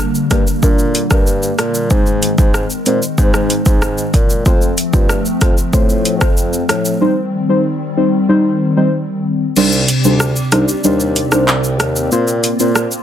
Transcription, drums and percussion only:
0.15 shaker medium
0.31 kick medium
0.31 cross-stick medium
0.31 closed hi-hat medium
0.31 shaker medium
0.47 shaker medium
0.63 kick loud
0.63 shaker medium
0.79 shaker medium
0.95 closed hi-hat medium
0.95 shaker medium
1.11 kick medium
1.11 cross-stick medium
1.11 shaker medium
1.27 shaker medium
1.43 shaker medium
1.59 cross-stick loud
1.59 closed hi-hat medium
1.59 shaker medium
1.75 shaker medium
1.91 kick loud
1.91 shaker medium
2.06 shaker medium
2.23 closed hi-hat medium
2.23 shaker medium
2.38 kick loud
2.38 shaker medium
2.54 cross-stick medium
2.54 shaker medium
2.70 shaker medium
2.86 closed hi-hat medium
2.86 shaker medium
3.02 shaker medium
3.18 kick loud
3.18 shaker medium
3.34 cross-stick medium
3.34 shaker medium
3.50 closed hi-hat medium
3.50 shaker medium
3.66 kick medium
3.66 shaker medium
3.82 cross-stick loud
3.82 shaker medium
3.98 shaker medium
4.14 kick loud
4.14 closed hi-hat medium
4.14 shaker medium
4.30 shaker medium
4.46 kick loud
4.46 shaker medium
4.62 shaker soft
4.78 closed hi-hat medium
4.78 shaker medium
4.93 kick loud
4.93 shaker medium
5.09 cross-stick medium
5.09 shaker medium
5.25 shaker medium
5.41 kick medium
5.41 cross-stick medium
5.41 closed hi-hat medium
5.41 shaker medium
5.58 shaker medium
5.73 kick loud
5.73 shaker medium
5.89 shaker medium
6.05 closed hi-hat medium
6.05 shaker medium
6.21 kick medium
6.21 cross-stick loud
6.21 shaker medium
6.37 shaker medium
6.53 shaker medium
6.69 cross-stick loud
6.69 closed hi-hat medium
6.69 shaker medium
6.85 shaker medium
9.56 crash medium
9.56 shaker medium
9.72 shaker soft
9.88 closed hi-hat medium
9.88 shaker medium
10.04 shaker medium
10.20 cross-stick medium
10.20 shaker medium
10.36 shaker medium
10.52 cross-stick medium
10.52 closed hi-hat medium
10.52 shaker medium
10.68 shaker medium
10.84 shaker medium
11.00 shaker medium
11.16 closed hi-hat medium
11.16 shaker medium
11.32 cross-stick medium
11.32 shaker medium
11.48 clap loud
11.48 shaker medium
11.64 shaker medium
11.80 cross-stick loud
11.80 closed hi-hat medium
11.80 shaker medium
11.96 shaker medium
12.12 shaker medium
12.28 shaker soft
12.44 closed hi-hat medium
12.44 shaker medium
12.60 shaker medium
12.76 cross-stick medium
12.76 shaker medium
12.91 shaker medium

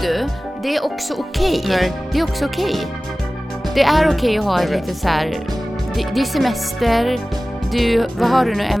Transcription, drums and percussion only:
0.27 kick medium
0.27 snare soft
0.27 closed hi-hat medium
1.36 kick loud
1.36 crash loud
1.66 closed hi-hat medium
1.81 kick medium
1.81 snare loud
1.81 closed hi-hat medium
2.12 kick loud
2.12 snare soft
2.12 closed hi-hat medium
2.27 kick loud
2.27 closed hi-hat medium
2.58 closed hi-hat medium
2.73 snare loud
2.73 closed hi-hat medium
3.03 snare soft
3.03 closed hi-hat medium
3.19 kick loud
3.19 closed hi-hat medium
3.50 closed hi-hat medium
3.65 kick medium
3.65 snare loud
3.65 closed hi-hat medium
3.95 kick loud
3.95 closed hi-hat medium
4.10 kick loud
4.10 closed hi-hat medium
4.41 closed hi-hat medium
4.56 snare loud
4.56 closed hi-hat medium
4.87 snare soft
4.87 closed hi-hat medium
5.03 kick medium
5.03 closed hi-hat medium
5.33 closed hi-hat medium
5.48 kick medium
5.48 snare loud
5.48 closed hi-hat medium
5.79 kick loud
5.79 snare soft
5.79 closed hi-hat medium
5.94 kick loud
5.94 closed hi-hat medium
6.25 closed hi-hat medium
6.40 snare loud
6.40 closed hi-hat medium
6.70 closed hi-hat medium
6.86 kick loud
6.86 closed hi-hat medium
7.17 closed hi-hat medium
7.32 kick loud
7.32 snare medium
7.32 closed hi-hat medium
7.62 kick medium
7.62 closed hi-hat medium
7.78 kick loud
7.78 closed hi-hat medium
8.08 closed hi-hat medium
8.24 snare loud
8.24 closed hi-hat medium
8.54 snare soft
8.54 closed hi-hat medium
8.70 kick loud
8.70 closed hi-hat medium

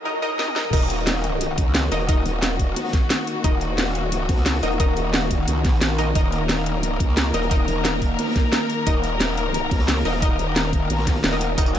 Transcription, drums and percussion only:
0.39 snare medium
0.48 high tom medium
0.56 snare medium
0.65 mid tom medium
0.73 kick loud
0.73 closed hi-hat loud
0.73 closed hi-hat medium
0.73 crash loud
0.89 closed hi-hat medium
1.07 snare loud
1.07 closed hi-hat loud
1.07 open hi-hat medium
1.23 snare soft
1.23 closed hi-hat medium
1.41 closed hi-hat loud
1.41 closed hi-hat medium
1.58 kick loud
1.58 closed hi-hat medium
1.66 snare soft
1.75 snare loud
1.75 closed hi-hat loud
1.91 closed hi-hat medium
2.00 closed hi-hat soft
2.09 kick loud
2.09 closed hi-hat loud
2.09 closed hi-hat medium
2.26 closed hi-hat medium
2.42 snare loud
2.42 closed hi-hat medium
2.59 kick medium
2.59 closed hi-hat medium
2.76 snare loud
2.76 closed hi-hat loud
2.76 open hi-hat medium
2.85 snare medium
2.85 open hi-hat medium
2.88 snare medium
2.88 open hi-hat medium
2.93 kick loud
2.93 snare soft
2.93 closed hi-hat medium
3.02 snare soft
3.10 snare loud
3.10 closed hi-hat loud
3.19 snare soft
3.27 closed hi-hat medium
3.44 kick loud
3.44 closed hi-hat medium
3.44 closed hi-hat loud
3.61 closed hi-hat medium
3.78 snare loud
3.78 closed hi-hat medium
3.78 open hi-hat medium
3.95 snare soft
3.95 closed hi-hat medium
4.12 closed hi-hat loud
4.12 closed hi-hat medium
4.29 kick loud
4.29 snare loud
4.29 closed hi-hat medium
4.29 open hi-hat medium
4.37 snare loud
4.37 open hi-hat medium
4.46 snare loud
4.46 closed hi-hat loud
4.46 open hi-hat medium
4.53 snare loud
4.53 open hi-hat medium
4.63 closed hi-hat medium
4.71 closed hi-hat soft
4.80 kick loud
4.80 closed hi-hat medium
4.96 closed hi-hat medium
5.14 snare loud
5.14 closed hi-hat loud
5.14 closed hi-hat medium
5.31 kick medium
5.31 closed hi-hat medium
5.48 closed hi-hat loud
5.48 closed hi-hat medium
5.65 kick loud
5.65 snare soft
5.65 snare loud
5.65 closed hi-hat medium
5.65 open hi-hat medium
5.81 snare soft
5.81 snare loud
5.81 closed hi-hat medium
5.98 closed hi-hat medium
6.15 kick loud
6.15 closed hi-hat medium
6.32 closed hi-hat medium
6.49 snare loud
6.49 closed hi-hat medium
6.49 open hi-hat medium
6.66 snare soft
6.66 closed hi-hat medium
6.83 closed hi-hat medium
7.00 kick loud
7.00 closed hi-hat medium
7.08 snare soft
7.17 snare loud
7.17 closed hi-hat medium
7.33 closed hi-hat medium
7.43 closed hi-hat soft
7.51 kick loud
7.51 closed hi-hat medium
7.68 closed hi-hat medium
7.85 snare loud
7.85 closed hi-hat medium
8.02 kick medium
8.02 closed hi-hat medium
8.18 snare loud
8.18 closed hi-hat medium
8.18 open hi-hat medium
8.27 snare medium
8.27 open hi-hat medium
8.31 snare medium
8.31 open hi-hat medium
8.36 kick loud
8.36 snare soft
8.36 closed hi-hat medium
8.44 snare medium
8.52 snare loud
8.52 closed hi-hat medium
8.61 snare soft
8.70 closed hi-hat medium
8.87 kick loud
8.87 closed hi-hat loud
8.87 closed hi-hat medium
9.04 closed hi-hat medium
9.20 snare loud
9.20 closed hi-hat medium
9.20 open hi-hat medium
9.37 snare soft
9.37 closed hi-hat medium
9.54 closed hi-hat medium
9.71 kick loud
9.71 snare loud
9.71 closed hi-hat medium
9.71 open hi-hat medium
9.79 snare loud
9.79 open hi-hat medium
9.88 snare loud
9.88 closed hi-hat medium
9.97 snare loud
9.97 open hi-hat medium
10.05 snare loud
10.05 closed hi-hat medium
10.05 open hi-hat medium
10.13 snare loud
10.13 open hi-hat medium
10.22 kick loud
10.22 closed hi-hat medium
10.39 closed hi-hat medium
10.56 snare loud
10.56 closed hi-hat medium
10.73 kick medium
10.73 closed hi-hat medium
10.90 snare loud
10.90 closed hi-hat loud
10.90 open hi-hat medium
10.99 snare loud
10.99 open hi-hat medium
11.07 kick loud
11.07 snare loud
11.07 snare soft
11.07 closed hi-hat medium
11.07 open hi-hat medium
11.15 snare medium
11.15 open hi-hat medium
11.24 snare loud
11.24 closed hi-hat loud
11.24 open hi-hat medium
11.32 snare loud
11.32 open hi-hat medium
11.41 snare loud
11.41 closed hi-hat medium
11.50 snare soft
11.58 kick loud
11.58 closed hi-hat loud
11.58 tambourine medium
11.66 tambourine soft
11.75 closed hi-hat medium

